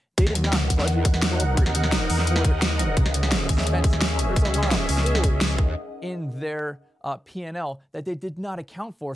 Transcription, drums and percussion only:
0.18 kick, closed hi-hat
0.27 snare
0.35 closed hi-hat
0.44 snare
0.53 snare, closed hi-hat
0.70 kick, closed hi-hat
0.79 snare
0.88 closed hi-hat
1.05 kick, closed hi-hat
1.14 snare
1.22 snare, closed hi-hat
1.40 closed hi-hat
1.57 kick, closed hi-hat
1.66 snare
1.75 closed hi-hat
1.84 snare
1.92 snare, closed hi-hat
2.10 open hi-hat
2.18 snare
2.27 closed hi-hat
2.36 snare
2.44 kick, closed hi-hat
2.62 snare, closed hi-hat
2.79 closed hi-hat
2.97 kick, closed hi-hat
3.06 snare
3.14 closed hi-hat
3.23 snare
3.32 snare, closed hi-hat
3.49 kick, closed hi-hat
3.58 snare
3.67 closed hi-hat
3.84 kick, closed hi-hat
3.93 snare
4.01 snare, closed hi-hat
4.19 closed hi-hat
4.36 kick, closed hi-hat
4.45 snare
4.54 closed hi-hat
4.63 snare
4.71 snare, closed hi-hat
4.89 open hi-hat
4.98 snare
5.06 closed hi-hat
5.15 snare
5.24 kick, closed hi-hat
5.41 snare, closed hi-hat
5.58 kick

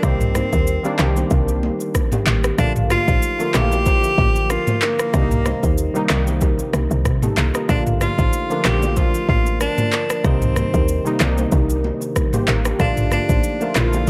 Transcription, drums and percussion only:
0.03 kick, cross-stick, shaker
0.21 mid tom, shaker
0.35 cross-stick, mid tom, high conga, shaker
0.53 kick, shaker
0.67 shaker
0.85 shaker
0.99 cross-stick, clap, low conga, shaker
1.17 high conga, shaker
1.30 kick, low conga, shaker
1.48 shaker
1.63 high conga
1.80 shaker
1.94 kick, cross-stick, high conga, shaker
2.12 mid tom, high conga, shaker
2.27 clap, shaker
2.44 cross-stick, shaker
2.58 kick, cross-stick, shaker
2.76 mid tom, shaker
2.90 cross-stick, mid tom, high conga, shaker
3.08 kick, shaker
3.22 shaker
3.40 shaker
3.54 cross-stick, clap, low conga, shaker
3.72 high conga, shaker
3.86 kick, low conga, shaker
4.04 shaker
4.18 kick, high conga
4.36 shaker
4.50 cross-stick, high conga, shaker
4.67 mid tom, high conga, shaker
4.82 clap, shaker
4.99 cross-stick, shaker
5.14 kick, cross-stick, low conga, shaker
5.31 mid tom, shaker
5.46 cross-stick, high conga, shaker
5.63 kick, shaker
5.78 shaker
5.95 shaker
6.09 cross-stick, clap, low conga, shaker
6.27 high conga, shaker
6.41 kick, low conga, shaker
6.59 shaker
6.73 cross-stick, high conga, shaker
6.91 shaker
7.05 kick, cross-stick, shaker
7.22 mid tom, high conga, shaker
7.37 clap, shaker
7.54 cross-stick, shaker
7.69 kick, cross-stick, shaker
7.87 mid tom, shaker
8.01 cross-stick, mid tom, high conga, shaker
8.19 kick, shaker
8.33 shaker
8.50 shaker
8.65 cross-stick, clap, low conga, shaker
8.82 high conga, shaker
8.96 kick, low conga, shaker
9.14 shaker
9.29 kick, high conga
9.46 shaker
9.60 cross-stick, high conga, shaker
9.78 mid tom, high conga, shaker
9.92 clap, shaker
10.10 cross-stick, shaker
10.24 kick, cross-stick, shaker
10.42 mid tom, shaker
10.56 cross-stick, mid tom, high conga, shaker
10.74 kick, shaker
10.88 shaker
11.06 shaker
11.20 cross-stick, clap, low conga, shaker
11.38 high conga, shaker
11.52 kick, low conga, shaker
11.70 shaker
11.84 high conga
12.02 shaker
12.16 kick, cross-stick, high conga, shaker
12.33 mid tom, high conga, shaker
12.48 clap, shaker
12.65 cross-stick, shaker
12.80 kick, cross-stick, shaker
12.97 mid tom, shaker
13.12 cross-stick, mid tom, high conga, shaker
13.29 kick, shaker
13.44 shaker
13.61 shaker
13.75 cross-stick, clap, low conga, shaker
13.93 high conga, shaker

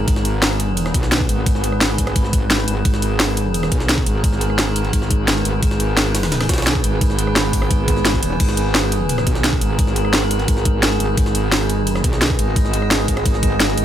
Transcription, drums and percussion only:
0.08 kick, closed hi-hat, ride
0.16 snare
0.25 closed hi-hat, ride
0.42 snare, closed hi-hat, open hi-hat
0.51 cross-stick
0.60 closed hi-hat, ride
0.77 closed hi-hat, ride
0.86 cross-stick, snare
0.94 kick, closed hi-hat, ride
1.03 snare
1.12 snare, closed hi-hat, ride
1.20 kick
1.29 closed hi-hat, ride
1.46 kick, closed hi-hat, ride
1.55 snare
1.64 closed hi-hat, ride
1.72 cross-stick
1.81 snare, closed hi-hat, ride
1.90 cross-stick
1.98 kick, closed hi-hat, ride
2.07 cross-stick, ride
2.16 kick, closed hi-hat, ride
2.24 snare
2.33 kick, closed hi-hat, ride
2.50 snare, closed hi-hat, ride
2.59 snare
2.68 closed hi-hat, ride
2.85 kick, closed hi-hat, ride
2.94 snare
3.02 closed hi-hat, ride
3.20 snare, closed hi-hat, open hi-hat
3.28 cross-stick
3.37 closed hi-hat, ride
3.54 closed hi-hat, ride
3.63 cross-stick, snare
3.72 kick, closed hi-hat, ride
3.80 snare
3.89 snare, closed hi-hat, ride
3.98 kick
4.06 closed hi-hat, ride
4.24 kick, closed hi-hat, ride
4.33 snare
4.41 closed hi-hat, ride
4.50 cross-stick
4.59 snare, closed hi-hat, ride
4.67 cross-stick
4.76 closed hi-hat, ride
4.85 ride
4.93 kick, closed hi-hat, ride
5.02 snare
5.11 kick, closed hi-hat
5.28 snare, closed hi-hat, ride
5.37 snare
5.45 closed hi-hat, ride
5.63 kick, closed hi-hat, ride
5.71 snare
5.80 closed hi-hat, ride
5.97 snare, closed hi-hat, open hi-hat
6.06 cross-stick
6.15 snare, closed hi-hat, open hi-hat
6.23 snare, open hi-hat
6.32 snare, closed hi-hat, open hi-hat
6.41 cross-stick, snare, open hi-hat
6.49 kick, snare, closed hi-hat, open hi-hat
6.54 snare, open hi-hat
6.58 snare, open hi-hat
6.62 snare, open hi-hat
6.67 snare, closed hi-hat, ride
6.75 kick
6.84 closed hi-hat, ride
7.01 kick, closed hi-hat, ride
7.10 snare
7.19 closed hi-hat, ride
7.27 cross-stick
7.36 snare, closed hi-hat, ride
7.45 cross-stick
7.53 kick, closed hi-hat, open hi-hat
7.62 cross-stick
7.71 kick, closed hi-hat, ride
7.88 kick, closed hi-hat, ride
7.97 snare
8.05 snare, closed hi-hat, ride
8.14 kick, snare
8.23 closed hi-hat, ride
8.40 kick, closed hi-hat, crash, ride
8.49 snare
8.57 closed hi-hat, ride
8.75 snare, closed hi-hat, open hi-hat
8.83 cross-stick
8.92 closed hi-hat, ride
9.09 closed hi-hat, ride
9.18 cross-stick, snare
9.27 kick, closed hi-hat, ride
9.35 snare
9.44 snare, closed hi-hat, ride
9.53 kick
9.61 closed hi-hat, ride
9.79 kick, closed hi-hat, ride
9.87 snare
9.96 closed hi-hat, ride
10.05 cross-stick
10.13 snare, closed hi-hat, ride
10.22 cross-stick
10.31 closed hi-hat, ride
10.39 ride
10.48 kick, closed hi-hat, ride
10.57 snare
10.65 kick, closed hi-hat
10.83 snare, closed hi-hat, ride
10.91 snare
11.00 closed hi-hat, ride
11.17 kick, closed hi-hat, ride
11.26 snare
11.35 closed hi-hat, ride
11.52 snare, closed hi-hat, open hi-hat
11.61 cross-stick
11.69 closed hi-hat, ride
11.87 closed hi-hat, ride
11.96 cross-stick, snare
12.04 kick, closed hi-hat, ride
12.13 snare
12.21 snare, closed hi-hat, ride
12.30 kick
12.39 closed hi-hat, ride
12.56 kick, closed hi-hat, ride
12.65 snare
12.73 closed hi-hat, ride
12.82 cross-stick
12.91 snare, closed hi-hat, ride
13.00 cross-stick
13.08 kick, closed hi-hat, ride
13.17 cross-stick, ride
13.26 kick, closed hi-hat, ride
13.34 snare
13.43 kick, closed hi-hat, ride
13.60 snare, closed hi-hat, ride
13.69 snare
13.78 closed hi-hat, ride

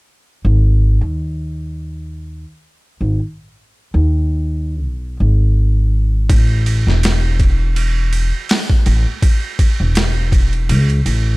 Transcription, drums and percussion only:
6.30 kick, ride
6.66 ride
6.88 snare
7.03 snare, ride
7.40 kick, ride
7.76 ride
8.13 ride
8.49 snare, open hi-hat
8.70 kick
8.86 ride
9.22 kick, ride
9.59 kick, ride
9.95 snare, ride
10.32 kick, ride
10.53 ride
10.69 ride
10.90 ride
11.06 ride

